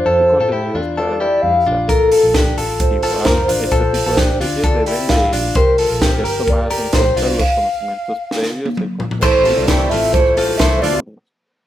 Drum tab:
CC |----------------|----------------|----------------|----------------|
HH |----------------|x-o-x-o-x-o-x-o-|x-o-x-o-x-o-x-o-|x-o-x-o-x-o-x-o-|
SD |----------------|----o-------o---|----o-------o---|----o-------o---|
T1 |----------------|----------------|----------------|----------------|
T2 |----------------|----------------|----------------|----------------|
FT |----------------|----------------|----------------|----------------|
BD |----------------|o---o---o---o---|o---o---o---o---|o---o---o---o---|

CC |x---------------|x---------------|
HH |----------------|--o-x-o-x-o-x-o-|
SD |--------oo------|----o-------o---|
T1 |-----------o----|----------------|
T2 |------------o---|----------------|
FT |--------------oo|----------------|
BD |o---------------|o---o---o---o---|